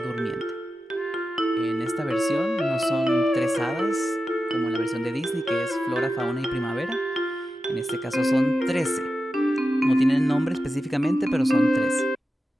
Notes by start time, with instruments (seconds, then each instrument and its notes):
Already playing: marimba F4, clarinet A4
0.18 marimba G4
0.41 marimba F4
0.90 clarinet F4, marimba G4
1.14 marimba F4
1.38 marimba E4, clarinet A4
1.86 marimba F4
2.11 marimba E4, clarinet C#5
2.58 marimba F4, clarinet E5
2.83 marimba E4
3.07 marimba E4, clarinet D5
3.33 clarinet C#5
3.55 marimba F4, clarinet A#4
3.79 marimba E4, clarinet A4
4.27 marimba F4, clarinet A4
4.51 marimba E4
4.75 marimba F4, clarinet A#4
5.24 marimba G4
5.47 marimba F4, clarinet C#5
5.71 clarinet E4
5.96 clarinet F4, marimba G4
6.20 marimba F4, clarinet G4
6.44 clarinet F4, marimba F4
6.92 marimba G4
7.16 marimba F4
7.64 marimba G4
7.89 marimba F4
8.13 marimba C4, clarinet C5
8.61 marimba F4, clarinet A#4
8.85 marimba F4, clarinet A4
9.34 marimba D4, clarinet G4
9.58 marimba C4
9.82 marimba C4, clarinet F4
10.31 marimba F4
10.55 marimba F4
11.03 marimba D4
11.27 marimba C4
11.50 marimba D4, clarinet C5
11.99 marimba G4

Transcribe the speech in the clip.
Durmiente. En esta versión no son tres hadas, como en la versión de Disney, que es Flora, Fauna y Primavera. En este caso son trece. No tienen nombre específicamente, pero son trece.